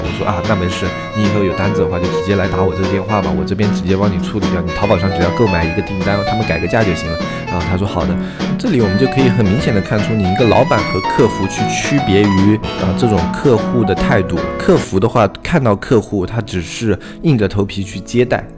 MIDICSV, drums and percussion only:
0, 0, Header, 1, 2, 480
1, 0, Start_track
1, 0, Key_signature, 3, "major"
1, 0, Tempo, 397878
1, 49, Time_signature, 4, 2, 24, 8
1, 17907, End_track
2, 0, Start_track
2, 0, Title_t, "Drums"
2, 48, Note_on_c, 9, 36, 72
2, 49, Note_on_c, 9, 25, 45
2, 49, Note_on_c, 9, 38, 42
2, 49, Note_on_c, 9, 49, 71
2, 168, Note_off_c, 9, 36, 0
2, 170, Note_off_c, 9, 38, 0
2, 170, Note_off_c, 9, 49, 0
2, 526, Note_on_c, 9, 38, 63
2, 526, Note_on_c, 9, 44, 52
2, 528, Note_on_c, 9, 36, 22
2, 647, Note_off_c, 9, 38, 0
2, 647, Note_off_c, 9, 44, 0
2, 648, Note_off_c, 9, 36, 0
2, 848, Note_on_c, 9, 38, 45
2, 968, Note_off_c, 9, 38, 0
2, 1010, Note_on_c, 9, 36, 17
2, 1013, Note_off_c, 9, 25, 0
2, 1013, Note_on_c, 9, 25, 43
2, 1013, Note_on_c, 9, 38, 40
2, 1130, Note_off_c, 9, 36, 0
2, 1133, Note_off_c, 9, 38, 0
2, 1490, Note_on_c, 9, 36, 22
2, 1492, Note_on_c, 9, 38, 67
2, 1492, Note_on_c, 9, 44, 62
2, 1610, Note_off_c, 9, 36, 0
2, 1613, Note_off_c, 9, 38, 0
2, 1613, Note_off_c, 9, 44, 0
2, 1969, Note_on_c, 9, 36, 25
2, 1971, Note_off_c, 9, 25, 0
2, 1971, Note_on_c, 9, 25, 46
2, 1971, Note_on_c, 9, 38, 45
2, 2090, Note_off_c, 9, 36, 0
2, 2091, Note_off_c, 9, 38, 0
2, 2448, Note_on_c, 9, 36, 21
2, 2451, Note_on_c, 9, 38, 74
2, 2451, Note_on_c, 9, 44, 66
2, 2569, Note_off_c, 9, 36, 0
2, 2572, Note_off_c, 9, 38, 0
2, 2572, Note_off_c, 9, 44, 0
2, 2766, Note_on_c, 9, 38, 44
2, 2887, Note_off_c, 9, 38, 0
2, 2927, Note_on_c, 9, 36, 19
2, 2929, Note_off_c, 9, 25, 0
2, 2929, Note_on_c, 9, 25, 43
2, 2929, Note_on_c, 9, 38, 45
2, 3048, Note_off_c, 9, 36, 0
2, 3050, Note_off_c, 9, 38, 0
2, 3405, Note_on_c, 9, 36, 26
2, 3410, Note_on_c, 9, 38, 69
2, 3410, Note_on_c, 9, 44, 56
2, 3526, Note_off_c, 9, 36, 0
2, 3530, Note_off_c, 9, 38, 0
2, 3530, Note_off_c, 9, 44, 0
2, 3884, Note_on_c, 9, 36, 18
2, 3886, Note_off_c, 9, 25, 0
2, 3886, Note_on_c, 9, 25, 42
2, 3886, Note_on_c, 9, 38, 44
2, 4005, Note_off_c, 9, 36, 0
2, 4007, Note_off_c, 9, 38, 0
2, 4364, Note_on_c, 9, 36, 27
2, 4367, Note_on_c, 9, 38, 66
2, 4367, Note_on_c, 9, 44, 60
2, 4485, Note_off_c, 9, 36, 0
2, 4488, Note_off_c, 9, 38, 0
2, 4488, Note_off_c, 9, 44, 0
2, 4682, Note_on_c, 9, 38, 44
2, 4803, Note_off_c, 9, 38, 0
2, 4845, Note_on_c, 9, 36, 18
2, 4849, Note_off_c, 9, 25, 0
2, 4849, Note_on_c, 9, 25, 46
2, 4849, Note_on_c, 9, 38, 41
2, 4965, Note_off_c, 9, 36, 0
2, 4970, Note_off_c, 9, 38, 0
2, 5324, Note_on_c, 9, 36, 25
2, 5330, Note_on_c, 9, 38, 65
2, 5330, Note_on_c, 9, 44, 59
2, 5445, Note_off_c, 9, 36, 0
2, 5451, Note_off_c, 9, 38, 0
2, 5451, Note_off_c, 9, 44, 0
2, 5639, Note_on_c, 9, 38, 43
2, 5760, Note_off_c, 9, 38, 0
2, 5804, Note_on_c, 9, 36, 24
2, 5808, Note_off_c, 9, 25, 0
2, 5808, Note_on_c, 9, 25, 49
2, 5808, Note_on_c, 9, 38, 43
2, 5925, Note_off_c, 9, 36, 0
2, 5929, Note_off_c, 9, 38, 0
2, 6278, Note_on_c, 9, 38, 72
2, 6278, Note_on_c, 9, 44, 60
2, 6282, Note_on_c, 9, 36, 22
2, 6399, Note_off_c, 9, 38, 0
2, 6399, Note_off_c, 9, 44, 0
2, 6402, Note_off_c, 9, 36, 0
2, 6594, Note_on_c, 9, 38, 45
2, 6714, Note_off_c, 9, 38, 0
2, 6762, Note_on_c, 9, 36, 21
2, 6765, Note_off_c, 9, 25, 0
2, 6765, Note_on_c, 9, 25, 40
2, 6765, Note_on_c, 9, 38, 47
2, 6882, Note_off_c, 9, 36, 0
2, 6886, Note_off_c, 9, 38, 0
2, 7241, Note_on_c, 9, 36, 22
2, 7243, Note_on_c, 9, 38, 65
2, 7243, Note_on_c, 9, 44, 64
2, 7361, Note_off_c, 9, 36, 0
2, 7364, Note_off_c, 9, 38, 0
2, 7364, Note_off_c, 9, 44, 0
2, 7559, Note_on_c, 9, 38, 44
2, 7679, Note_off_c, 9, 38, 0
2, 7722, Note_on_c, 9, 36, 26
2, 7725, Note_off_c, 9, 25, 0
2, 7725, Note_on_c, 9, 25, 43
2, 7725, Note_on_c, 9, 38, 45
2, 7843, Note_off_c, 9, 36, 0
2, 7845, Note_off_c, 9, 38, 0
2, 8201, Note_on_c, 9, 36, 23
2, 8203, Note_on_c, 9, 38, 68
2, 8203, Note_on_c, 9, 44, 64
2, 8322, Note_off_c, 9, 36, 0
2, 8323, Note_off_c, 9, 38, 0
2, 8323, Note_off_c, 9, 44, 0
2, 8681, Note_on_c, 9, 36, 21
2, 8682, Note_off_c, 9, 25, 0
2, 8682, Note_on_c, 9, 25, 45
2, 8682, Note_on_c, 9, 38, 41
2, 8801, Note_off_c, 9, 36, 0
2, 8802, Note_off_c, 9, 38, 0
2, 9161, Note_on_c, 9, 36, 25
2, 9165, Note_on_c, 9, 38, 77
2, 9165, Note_on_c, 9, 44, 59
2, 9281, Note_off_c, 9, 36, 0
2, 9286, Note_off_c, 9, 38, 0
2, 9286, Note_off_c, 9, 44, 0
2, 9640, Note_on_c, 9, 36, 20
2, 9643, Note_off_c, 9, 25, 0
2, 9643, Note_on_c, 9, 25, 43
2, 9643, Note_on_c, 9, 38, 45
2, 9761, Note_off_c, 9, 36, 0
2, 9764, Note_off_c, 9, 38, 0
2, 10120, Note_on_c, 9, 36, 23
2, 10125, Note_on_c, 9, 38, 72
2, 10125, Note_on_c, 9, 44, 67
2, 10241, Note_off_c, 9, 36, 0
2, 10246, Note_off_c, 9, 38, 0
2, 10246, Note_off_c, 9, 44, 0
2, 10437, Note_on_c, 9, 38, 46
2, 10557, Note_off_c, 9, 38, 0
2, 10598, Note_on_c, 9, 36, 23
2, 10600, Note_off_c, 9, 25, 0
2, 10600, Note_on_c, 9, 25, 47
2, 10600, Note_on_c, 9, 38, 45
2, 10719, Note_off_c, 9, 36, 0
2, 10721, Note_off_c, 9, 38, 0
2, 11078, Note_on_c, 9, 36, 25
2, 11081, Note_on_c, 9, 38, 73
2, 11081, Note_on_c, 9, 44, 62
2, 11198, Note_off_c, 9, 36, 0
2, 11201, Note_off_c, 9, 38, 0
2, 11201, Note_off_c, 9, 44, 0
2, 11395, Note_on_c, 9, 38, 42
2, 11515, Note_off_c, 9, 38, 0
2, 11556, Note_on_c, 9, 36, 27
2, 11562, Note_off_c, 9, 25, 0
2, 11562, Note_on_c, 9, 25, 47
2, 11562, Note_on_c, 9, 38, 47
2, 11677, Note_off_c, 9, 36, 0
2, 11682, Note_off_c, 9, 38, 0
2, 12036, Note_on_c, 9, 36, 22
2, 12037, Note_on_c, 9, 38, 74
2, 12037, Note_on_c, 9, 44, 56
2, 12156, Note_off_c, 9, 36, 0
2, 12158, Note_off_c, 9, 38, 0
2, 12158, Note_off_c, 9, 44, 0
2, 12348, Note_on_c, 9, 38, 46
2, 12469, Note_off_c, 9, 38, 0
2, 12513, Note_on_c, 9, 36, 17
2, 12514, Note_off_c, 9, 25, 0
2, 12514, Note_on_c, 9, 25, 48
2, 12514, Note_on_c, 9, 38, 44
2, 12634, Note_off_c, 9, 36, 0
2, 12634, Note_off_c, 9, 38, 0
2, 12995, Note_on_c, 9, 36, 20
2, 12995, Note_on_c, 9, 38, 74
2, 12995, Note_on_c, 9, 44, 59
2, 13115, Note_off_c, 9, 36, 0
2, 13116, Note_off_c, 9, 38, 0
2, 13116, Note_off_c, 9, 44, 0
2, 13311, Note_on_c, 9, 38, 45
2, 13432, Note_off_c, 9, 38, 0
2, 13477, Note_on_c, 9, 36, 23
2, 13478, Note_off_c, 9, 25, 0
2, 13478, Note_on_c, 9, 25, 52
2, 13478, Note_on_c, 9, 38, 45
2, 13597, Note_off_c, 9, 36, 0
2, 13599, Note_off_c, 9, 38, 0
2, 13957, Note_on_c, 9, 38, 48
2, 13957, Note_on_c, 9, 44, 62
2, 14078, Note_off_c, 9, 38, 0
2, 14078, Note_off_c, 9, 44, 0
2, 14283, Note_on_c, 9, 38, 82
2, 14404, Note_off_c, 9, 38, 0
2, 14443, Note_on_c, 9, 47, 61
2, 14564, Note_off_c, 9, 47, 0
2, 14760, Note_on_c, 9, 47, 92
2, 14880, Note_off_c, 9, 47, 0
2, 14922, Note_on_c, 9, 38, 62
2, 14922, Note_on_c, 9, 44, 58
2, 15043, Note_off_c, 9, 38, 0
2, 15043, Note_off_c, 9, 44, 0
2, 15238, Note_on_c, 9, 36, 83
2, 15244, Note_on_c, 9, 49, 79
2, 15359, Note_off_c, 9, 36, 0
2, 15364, Note_off_c, 9, 49, 0
2, 15404, Note_on_c, 9, 36, 21
2, 15409, Note_off_c, 9, 25, 0
2, 15409, Note_on_c, 9, 25, 51
2, 15409, Note_on_c, 9, 38, 40
2, 15525, Note_off_c, 9, 36, 0
2, 15529, Note_off_c, 9, 38, 0
2, 15884, Note_on_c, 9, 36, 22
2, 15887, Note_on_c, 9, 38, 69
2, 15887, Note_on_c, 9, 44, 52
2, 16005, Note_off_c, 9, 36, 0
2, 16008, Note_off_c, 9, 38, 0
2, 16008, Note_off_c, 9, 44, 0
2, 16206, Note_on_c, 9, 38, 45
2, 16327, Note_off_c, 9, 38, 0
2, 16365, Note_on_c, 9, 36, 23
2, 16366, Note_off_c, 9, 25, 0
2, 16366, Note_on_c, 9, 25, 42
2, 16366, Note_on_c, 9, 38, 43
2, 16485, Note_off_c, 9, 36, 0
2, 16487, Note_off_c, 9, 38, 0
2, 16844, Note_on_c, 9, 36, 27
2, 16846, Note_on_c, 9, 38, 69
2, 16846, Note_on_c, 9, 44, 52
2, 16965, Note_off_c, 9, 36, 0
2, 16966, Note_off_c, 9, 38, 0
2, 16966, Note_off_c, 9, 44, 0
2, 17322, Note_off_c, 9, 25, 0
2, 17322, Note_on_c, 9, 25, 45
2, 17322, Note_on_c, 9, 38, 42
2, 17324, Note_on_c, 9, 36, 22
2, 17443, Note_off_c, 9, 38, 0
2, 17445, Note_off_c, 9, 36, 0
2, 17802, Note_on_c, 9, 38, 69
2, 17802, Note_on_c, 9, 44, 61
2, 17805, Note_on_c, 9, 36, 26
2, 17907, Note_off_c, 9, 25, 0
2, 17907, Note_off_c, 9, 36, 0
2, 17907, Note_off_c, 9, 38, 0
2, 17907, Note_off_c, 9, 44, 0
2, 17907, End_track
0, 0, End_of_file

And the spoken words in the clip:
我说啊，那没事，你以后有单子。的话就直接来打我这个电话吧，我这边直接帮你处理掉。你淘宝上只要购买一个订单，他们改个价就行了。然后他说好的，这里我们就可以很明显的看出你一个老板和客服去区别于啊这种客户的态度。客服的话看到客户他只是硬着头皮去接待。